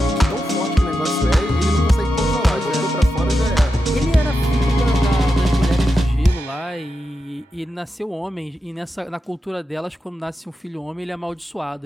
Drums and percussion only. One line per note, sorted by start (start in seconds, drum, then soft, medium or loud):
0.09 closed hi-hat soft
0.09 shaker soft
0.21 kick medium
0.21 clap loud
0.21 closed hi-hat loud
0.21 high conga medium
0.21 shaker soft
0.37 closed hi-hat soft
0.37 shaker soft
0.49 open hi-hat medium
0.49 shaker medium
0.65 closed hi-hat soft
0.65 shaker soft
0.77 kick loud
0.77 closed hi-hat medium
0.77 shaker soft
0.93 closed hi-hat soft
0.93 high conga medium
1.05 open hi-hat loud
1.05 shaker medium
1.21 closed hi-hat soft
1.21 shaker soft
1.33 kick loud
1.33 clap loud
1.33 closed hi-hat medium
1.33 shaker soft
1.49 closed hi-hat soft
1.49 low conga medium
1.62 open hi-hat medium
1.62 shaker medium
1.77 closed hi-hat soft
1.77 high conga medium
1.77 shaker soft
1.89 kick loud
1.89 closed hi-hat loud
1.89 shaker soft
2.05 closed hi-hat soft
2.18 open hi-hat loud
2.18 shaker medium
2.33 closed hi-hat soft
2.33 shaker soft
2.45 kick loud
2.45 clap loud
2.45 closed hi-hat loud
2.45 high conga medium
2.45 shaker soft
2.61 closed hi-hat soft
2.61 shaker soft
2.74 open hi-hat medium
2.74 shaker medium
2.89 closed hi-hat soft
2.89 shaker soft
3.02 kick loud
3.02 closed hi-hat loud
3.02 shaker soft
3.17 closed hi-hat soft
3.17 high conga medium
3.17 shaker soft
3.30 open hi-hat loud
3.30 shaker medium
3.46 closed hi-hat soft
3.46 shaker soft
3.58 kick loud
3.58 clap loud
3.58 closed hi-hat loud
3.58 shaker soft
3.74 closed hi-hat soft
3.74 low conga medium
3.74 shaker soft
3.86 open hi-hat medium
3.86 shaker medium
4.01 closed hi-hat soft
4.01 high conga medium
4.01 shaker soft
4.14 kick loud
4.14 crash loud
4.42 snare medium
4.52 snare medium
4.61 snare medium
4.68 snare medium
4.77 snare medium
4.86 snare medium
4.94 snare medium
5.02 snare medium
5.11 snare medium
5.19 snare medium
5.27 snare medium
5.36 snare medium
5.45 snare medium
5.53 snare medium
5.62 snare medium
5.71 snare medium
5.79 snare medium
5.87 snare loud
5.97 snare loud
6.25 kick loud
6.25 crash loud